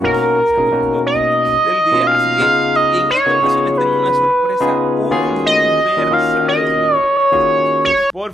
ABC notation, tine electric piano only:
X:1
M:4/4
L:1/16
Q:"Swing 16ths" 1/4=89
K:Blyd
V:1 name="Tine electric piano"
[B,,A,CDF]2 z [B,,A,CDG] [B,,A,CDF]4- [B,,A,CDF] z2 [B,,A,CDE]3 [C,B,DEG]2- | [C,B,DEG]2 z [C,B,DEA] [C,B,DEG]4- [C,B,DEG] z2 [C,B,DEG]3 [D,A,CEFG]2- | [D,A,CEFG]2 z [D,A,CEFA] [D,A,CEFA]4- [D,A,CEFA] z2 [D,A,CEFG]3 z2 |]